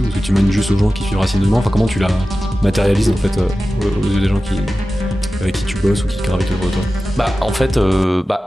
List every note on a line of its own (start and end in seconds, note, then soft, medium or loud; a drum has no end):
0.00 6.82 G3 medium
0.00 0.09 G3 loud
0.00 3.40 G4 medium
0.00 closed hi-hat medium
0.15 0.21 G1 medium
0.15 0.19 G#3 medium
0.15 open hi-hat loud
0.25 0.32 G1 medium
0.25 closed hi-hat medium
0.36 0.41 D4 medium
0.36 kick loud
0.36 snare loud
0.36 closed hi-hat medium
0.47 0.52 G3 medium
0.47 closed hi-hat medium
0.58 0.64 A#1 medium
0.58 0.63 G3 loud
0.58 open hi-hat loud
0.69 0.75 A#1 medium
0.69 0.73 G3 loud
0.69 closed hi-hat medium
0.79 kick loud
0.79 closed hi-hat medium
0.90 0.93 A#3 medium
0.90 closed hi-hat medium
1.01 1.08 G1 loud
1.01 1.08 G3 medium
1.01 open hi-hat loud
1.12 1.18 G1 medium
1.12 1.15 G3 medium
1.12 closed hi-hat medium
1.22 1.27 D4 medium
1.22 kick loud
1.22 snare loud
1.22 open hi-hat medium
1.33 1.38 G#3 loud
1.33 closed hi-hat soft
1.44 1.51 G1 loud
1.44 open hi-hat loud
1.55 1.62 G1 medium
1.55 1.62 G3 medium
1.55 closed hi-hat soft
1.66 1.70 G3 loud
1.66 kick loud
1.66 closed hi-hat medium
1.76 1.81 G3 loud
1.76 closed hi-hat medium
1.87 1.94 C2 medium
1.87 1.92 G#3 medium
1.87 open hi-hat medium
1.98 2.05 C2 medium
1.98 closed hi-hat medium
2.09 2.14 D4 medium
2.09 kick loud
2.09 snare loud
2.09 closed hi-hat medium
2.20 2.24 G3 medium
2.20 closed hi-hat medium
2.30 2.37 G1 medium
2.30 2.35 G3 loud
2.30 open hi-hat loud
2.41 2.48 G1 medium
2.41 2.46 G3 loud
2.41 closed hi-hat medium
2.52 kick loud
2.52 closed hi-hat loud
2.63 2.66 A#3 medium
2.63 closed hi-hat medium
2.74 2.80 G1 loud
2.74 2.81 G3 medium
2.74 open hi-hat loud
2.84 2.91 G1 medium
2.84 2.87 G3 medium
2.84 closed hi-hat soft
2.95 3.00 D4 medium
2.95 kick loud
2.95 snare loud
2.95 open hi-hat medium
3.06 3.11 G#3 loud
3.06 closed hi-hat medium
3.17 3.23 G1 medium
3.17 open hi-hat loud
3.28 3.34 G1 medium
3.28 3.35 G3 medium
3.28 closed hi-hat medium
3.38 3.43 G3 loud
3.38 6.86 C5 medium
3.38 kick loud
3.38 closed hi-hat loud
3.49 3.54 G3 loud
3.49 closed hi-hat medium
3.60 3.67 G1 medium
3.60 3.65 G#3 medium
3.60 open hi-hat loud
3.71 3.77 G1 medium
3.71 closed hi-hat medium
3.81 3.86 D4 medium
3.81 kick loud
3.81 snare loud
3.81 closed hi-hat medium
3.92 3.97 G3 medium
3.92 closed hi-hat medium
4.03 4.10 A#1 medium
4.03 4.08 G3 loud
4.03 open hi-hat loud
4.14 4.21 A#1 medium
4.14 4.19 G3 loud
4.14 closed hi-hat medium
4.25 kick loud
4.25 closed hi-hat loud
4.35 4.38 A#3 medium
4.35 closed hi-hat medium
4.46 4.53 G1 medium
4.46 4.53 G3 medium
4.46 open hi-hat loud
4.57 4.64 G1 medium
4.57 4.60 G3 medium
4.57 closed hi-hat medium
4.68 4.73 D4 medium
4.68 kick loud
4.68 snare loud
4.68 open hi-hat medium
4.79 4.83 G#3 loud
4.79 closed hi-hat medium
4.89 4.96 G1 medium
4.89 open hi-hat loud
5.00 5.07 G1 medium
5.00 5.07 G3 medium
5.00 closed hi-hat medium
5.11 5.16 G3 loud
5.11 kick loud
5.11 closed hi-hat loud
5.22 5.27 G3 loud
5.22 closed hi-hat medium
5.33 5.39 C2 medium
5.33 5.37 G#3 medium
5.33 open hi-hat loud
5.43 5.50 C2 medium
5.43 closed hi-hat medium
5.54 5.59 D4 medium
5.54 kick loud
5.54 snare loud
5.54 closed hi-hat medium
5.65 5.70 G3 medium
5.65 closed hi-hat medium
5.76 5.82 G1 medium
5.76 5.81 G3 loud
5.76 open hi-hat loud
5.87 5.93 G1 medium
5.87 5.91 G3 loud
5.87 closed hi-hat medium
5.97 kick loud
5.97 closed hi-hat loud
5.97 reverse cymbal medium
6.08 6.11 A#3 medium
6.08 closed hi-hat medium
6.19 6.26 G1 medium
6.19 6.26 G3 medium
6.19 open hi-hat loud
6.30 6.36 G1 medium
6.30 6.33 G3 medium
6.30 closed hi-hat medium
6.40 6.45 D4 medium
6.40 kick loud
6.40 snare loud
6.40 open hi-hat medium
6.51 6.56 G#3 loud
6.51 snare medium
6.51 closed hi-hat medium
6.62 6.69 G1 medium
6.62 snare medium
6.62 open hi-hat loud
6.73 6.80 G1 medium
6.73 6.80 G3 medium
6.73 snare medium
6.73 closed hi-hat medium
6.84 6.88 G3 loud
6.84 8.04 G3 medium
6.84 8.04 G4 medium
6.84 kick loud
6.84 closed hi-hat loud
6.84 crash medium
6.94 6.99 G3 loud
6.94 closed hi-hat medium
7.05 7.12 G1 medium
7.05 7.10 G#3 medium
7.05 open hi-hat loud
7.16 7.23 G1 medium
7.16 closed hi-hat medium
7.27 7.32 D4 medium
7.27 kick loud
7.27 snare loud
7.27 closed hi-hat loud
7.38 7.42 G3 medium
7.38 closed hi-hat medium
7.48 7.55 A#1 medium
7.48 7.53 G3 loud
7.48 open hi-hat loud
7.59 7.66 A#1 medium
7.59 7.64 G3 loud
7.59 closed hi-hat medium
7.70 kick loud
7.70 closed hi-hat loud
7.81 7.84 A#3 medium
7.81 closed hi-hat medium
7.92 7.98 G1 loud
7.92 7.99 G3 medium
7.92 open hi-hat loud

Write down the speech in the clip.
Ou est-ce que tu témoignes juste aux gens qui suivent Racine de demain? Enfin, comment tu la matérialises en fait euh, aux yeux des gens qui avec qui tu bosses ou qui gravitent autour de toi Bah en fait, euh, bah,